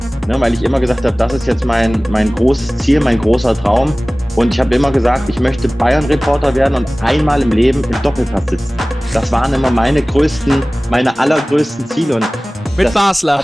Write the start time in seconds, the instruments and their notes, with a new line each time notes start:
Already playing: synth drone A#2
0.01 sub bass A#1, acid bass A#3, open hi-hat
0.12 sub bass A#1, acid bass C#3, closed hi-hat
0.23 acid bass A#2, kick, closed hi-hat
0.33 acid bass A#2, cross-stick, closed hi-hat
0.44 sub bass A#1, acid bass A#2, open hi-hat
0.55 sub bass A#1, acid bass A#2, closed hi-hat
0.65 acid bass A#3, kick, cross-stick, closed hi-hat
0.76 acid bass A#3, closed hi-hat
0.87 sub bass A#1, acid bass C#3, open hi-hat
0.98 sub bass A#1, acid bass A#2, cross-stick, closed hi-hat
1.08 acid bass A#2, kick, closed hi-hat
1.19 acid bass A#2, closed hi-hat
1.30 sub bass A#1, acid bass A#2, cross-stick, open hi-hat
1.41 sub bass A#1, acid bass A#3, closed hi-hat
1.51 acid bass A#3, kick, closed hi-hat
1.62 acid bass C#3, cross-stick, closed hi-hat
1.73 sub bass A#1, acid bass A#2, open hi-hat
1.83 sub bass A#1, acid bass A#2, closed hi-hat
1.94 acid bass A#2, kick, closed hi-hat
2.05 acid bass A#2, cross-stick, closed hi-hat
2.15 sub bass A#1, acid bass A#3, open hi-hat
2.26 sub bass A#1, acid bass A#3, closed hi-hat
2.37 acid bass C#3, kick, cross-stick, closed hi-hat
2.48 acid bass A#2, closed hi-hat
2.58 sub bass A#1, acid bass A#2, open hi-hat
2.69 sub bass A#1, acid bass A#2, cross-stick, closed hi-hat
2.80 acid bass A#2, kick, closed hi-hat
2.91 acid bass A#3, closed hi-hat
3.01 sub bass A#1, acid bass A#3, cross-stick, open hi-hat
3.12 sub bass A#1, acid bass C#3, closed hi-hat
3.23 acid bass A#2, kick, closed hi-hat
3.34 acid bass A#2, cross-stick, closed hi-hat
3.44 sub bass A#1, acid bass A#2, open hi-hat
3.55 sub bass A#1, acid bass A#2, closed hi-hat
3.65 acid bass A#3, kick, closed hi-hat
3.76 acid bass A#3, cross-stick, closed hi-hat
3.87 sub bass A#1, acid bass C#3, open hi-hat
3.98 sub bass A#1, acid bass A#2, closed hi-hat
4.08 acid bass A#2, kick, cross-stick, closed hi-hat
4.19 acid bass A#2, closed hi-hat
4.30 sub bass A#1, acid bass A#2, open hi-hat
4.41 sub bass A#1, acid bass A#3, cross-stick, closed hi-hat
4.51 acid bass A#3, kick, closed hi-hat
4.62 acid bass C#3, closed hi-hat
4.73 sub bass A#1, acid bass A#2, cross-stick, open hi-hat
4.83 sub bass A#1, acid bass A#2, closed hi-hat
4.94 acid bass A#2, kick, closed hi-hat
5.05 acid bass A#2, cross-stick, closed hi-hat
5.16 sub bass A#1, acid bass G#3, open hi-hat
5.26 sub bass A#1, acid bass C#3, closed hi-hat
5.37 acid bass A#2, kick, closed hi-hat
5.48 acid bass C#3, cross-stick, closed hi-hat
5.58 sub bass A#1, acid bass A#2, open hi-hat
5.69 sub bass A#1, acid bass A#3, closed hi-hat
5.80 acid bass A#2, kick, cross-stick, closed hi-hat
5.91 acid bass A#3, closed hi-hat
6.01 sub bass A#1, acid bass A#3, open hi-hat
6.12 sub bass A#1, acid bass C#3, cross-stick, closed hi-hat
6.23 acid bass A#2, kick, clap, closed hi-hat
6.33 acid bass A#2, closed hi-hat
6.44 sub bass A#1, acid bass A#2, cross-stick, open hi-hat
6.55 sub bass A#1, acid bass A#2, closed hi-hat
6.66 acid bass A#3, kick, closed hi-hat
6.76 acid bass A#3, cross-stick, closed hi-hat
6.87 sub bass A#1, acid bass C#3, open hi-hat
6.98 sub bass A#1, acid bass A#2, closed hi-hat
7.08 acid bass A#2, kick, clap, closed hi-hat
7.19 acid bass A#2, cross-stick, closed hi-hat
7.30 sub bass A#1, acid bass A#2, open hi-hat
7.41 sub bass A#1, acid bass A#3, closed hi-hat
7.51 acid bass A#3, kick, cross-stick, closed hi-hat
7.62 acid bass C#3, closed hi-hat
7.73 sub bass A#1, acid bass A#2, open hi-hat
7.83 sub bass A#1, acid bass A#2, cross-stick, closed hi-hat
7.94 acid bass A#2, kick, clap, closed hi-hat
8.05 acid bass A#2, closed hi-hat
8.16 sub bass A#1, acid bass A#3, open hi-hat
8.26 sub bass A#1, acid bass A#3, closed hi-hat
8.37 acid bass C#3, kick, closed hi-hat
8.48 acid bass A#2, cross-stick, closed hi-hat
8.58 sub bass A#1, acid bass A#2, open hi-hat
8.69 sub bass A#1, acid bass A#2, closed hi-hat
8.80 kick, clap, closed hi-hat
8.91 acid bass A#3, cross-stick, closed hi-hat
9.01 sub bass A#1, acid bass A#3, open hi-hat
9.12 sub bass A#1, acid bass C#3, closed hi-hat
9.23 acid bass A#2, kick, cross-stick, closed hi-hat
9.33 acid bass A#2, closed hi-hat
9.44 sub bass A#1, acid bass A#2, open hi-hat
9.55 sub bass A#1, acid bass A#2, cross-stick, closed hi-hat
9.65 acid bass A#3, kick, clap, closed hi-hat
9.76 acid bass A#3, closed hi-hat
9.87 sub bass A#1, acid bass C#3, cross-stick, open hi-hat
9.98 sub bass A#1, acid bass A#2, closed hi-hat
10.08 acid bass A#2, kick, closed hi-hat
10.19 acid bass A#2, cross-stick, closed hi-hat
10.30 sub bass A#1, acid bass A#2, open hi-hat
10.41 sub bass A#1, acid bass A#3, closed hi-hat
10.51 acid bass A#3, kick, clap, closed hi-hat
10.62 acid bass C#3, cross-stick, closed hi-hat
10.73 sub bass A#1, acid bass A#2, open hi-hat
10.83 sub bass A#1, acid bass A#2, closed hi-hat
10.94 acid bass A#2, cross-stick, closed hi-hat
11.05 acid bass A#2, closed hi-hat
11.15 acid bass A#3, open hi-hat
11.26 acid bass A#3, cross-stick, closed hi-hat
11.37 acid bass C#3, clap, closed hi-hat
11.48 acid bass A#2, closed hi-hat
11.58 acid bass A#2, open hi-hat
11.69 acid bass A#2, closed hi-hat
11.80 acid bass A#2, closed hi-hat
11.91 acid bass A#3, cross-stick, clap, closed hi-hat
12.01 acid bass F3, open hi-hat
12.12 acid bass A#2, closed hi-hat
12.23 acid bass A#3, clap, closed hi-hat
12.33 acid bass A#2, cross-stick, closed hi-hat
12.44 acid bass G#3, open hi-hat
12.55 acid bass G#2, closed hi-hat
12.66 acid bass A#2, kick, closed hi-hat, crash, ride
12.76 acid bass A#2
12.87 sub bass A#1, acid bass A#3, open hi-hat, ride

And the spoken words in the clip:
ne, weil ich immer gesagt habe, das ist jetzt mein, mein großes Ziel, mein großer Traum. Und ich habe immer gesagt, ich möchte Bayern-Reporter werden und einmal im Leben im Doppelpass sitzen. Das waren immer meine größten, meine allergrößten Ziele. Und mit Basler.